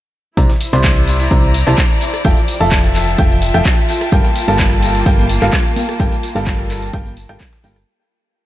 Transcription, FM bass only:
0.37 C2
0.73 C2
1.31 C2
1.67 C2
2.25 F1
2.61 F1
3.19 F1
3.54 F1
4.12 G1
4.48 G1
5.06 G1
5.42 G1
6.00 G1
6.35 G1
6.94 G1
7.29 G1
7.64 G1

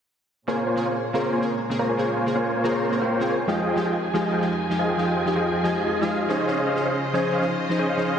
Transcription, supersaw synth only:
0.48 A#3 F4 C5 C#5 G#5
0.67 A#3 F4 C5 C#5 G#5
0.85 A#3 F4 C5 C#5 G#5
1.14 A#3 F4 C5 C#5 A#5
1.33 A#3 F4 C5 C#5 G#5
1.79 A#3 F4 C5 C#5 A#5
1.89 A#3 F4 C5 C#5 G#5
2.17 A#3 F4 C5 C#5 G#5
2.35 A#3 F4 C5 C#5 G#5
2.64 A#3 F4 C5 C#5 A#5
3.01 A#3 F4 C5 C#5 G5
3.29 A#3 F4 C5 C#5 G#5
3.48 F3 F4 G#4 D#5 G5
3.67 F3 F4 G#4 D#5 G5
3.85 F3 F4 G#4 D#5 G5
4.14 F3 F4 G#4 D#5 G#5
4.33 F3 F4 G#4 D#5 G5
4.79 F3 F4 G#4 D#5 G#5
4.89 F3 F4 G#4 D#5 G5
5.17 F3 F4 G#4 D#5 G5
5.35 F3 F4 G#4 D#5 G5
5.64 F3 F4 G#4 D#5 G#5
6.02 F3 F4 G#4 D#5 F5
6.29 C#4 G#4 C5 D#5 G#5
6.48 C#4 G#4 C5 D#5 F5
6.67 C#4 G#4 C5 D#5 F5
6.85 C#4 G#4 C5 D#5 F5
7.14 C#4 G#4 C5 D#5 G#5
7.33 C#4 G#4 C5 D#5 F5
7.79 C#4 G#4 C5 D#5 G#5
7.89 C#4 G#4 C5 D#5 F5

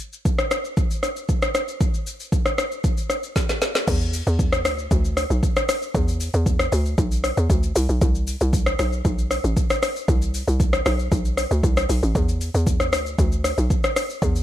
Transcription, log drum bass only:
3.88 E2
4.27 E2
4.65 D2
4.91 D2
5.30 B1
5.95 E2
6.34 E2
6.72 D2
6.98 B1
7.37 E2
7.50 D2
7.76 C2
7.89 B1
8.01 C2
8.41 C2
8.79 B1
9.05 B1
9.44 A1
10.08 C2
10.48 C2
10.86 B1
11.12 B1
11.51 D2
11.63 C2
11.89 B1
12.03 A1
12.15 E2
12.54 E2
12.93 D2
13.19 D2
13.58 B1
14.22 E2

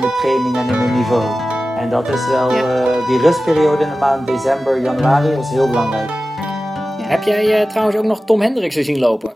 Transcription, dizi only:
0.03 B5
0.54 A5
0.73 A5
2.12 B5
2.48 A5
2.66 G5
2.85 B5
3.39 A5
3.57 G5
4.29 E5
4.83 D5
5.01 D5
5.37 A5
5.57 G5
5.74 B5
5.92 G5
6.09 A5
6.34 A5
6.42 G5

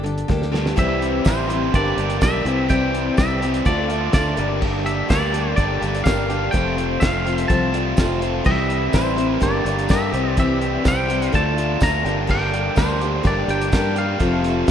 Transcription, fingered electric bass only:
Already playing: G1
0.30 D2
0.78 C2
1.26 A1
1.74 G1
1.97 G1
2.22 B1
2.45 C2
3.18 C2
3.66 D2
4.14 D2
4.38 G1
5.10 D2
5.58 G1
5.82 G1
6.06 G1
6.54 F1
7.02 F1
7.50 C2
7.98 F1
8.46 C2
8.94 A1
9.42 G1
9.65 G1
9.90 G2
10.13 C2
10.85 C2
11.34 D2
11.82 D2
12.05 G1
12.77 D2
13.25 G1
13.48 G1
13.73 G2
14.20 F1

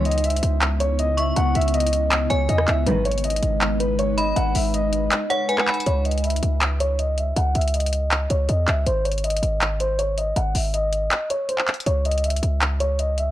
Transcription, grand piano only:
0.05 D#5
0.24 E5
0.80 C#5
0.99 D#5
1.18 E5
1.36 F#5
1.55 E5
1.74 D#5
2.30 C#5
2.49 D#5
2.68 E5
2.87 B4
3.05 C#5
3.24 D#5
3.80 B4
3.99 C#5
4.18 D#5
4.36 F#5
4.55 E5
4.74 D#5
5.30 C#5
5.49 B4
5.86 C#5
6.05 D#5
6.24 E5
6.80 C#5
6.99 D#5
7.18 E5
7.36 F#5
7.55 E5
7.74 D#5
8.30 C#5
8.49 D#5
8.68 E5
8.86 C5
9.05 C#5
9.24 D#5
9.80 C5
9.99 C#5
10.18 D#5
10.36 F#5
10.55 E5
10.74 D#5
11.30 C#5
11.49 C5
11.87 C#5
12.05 D#5
12.24 E5
12.80 C#5
12.99 D#5
13.18 E5

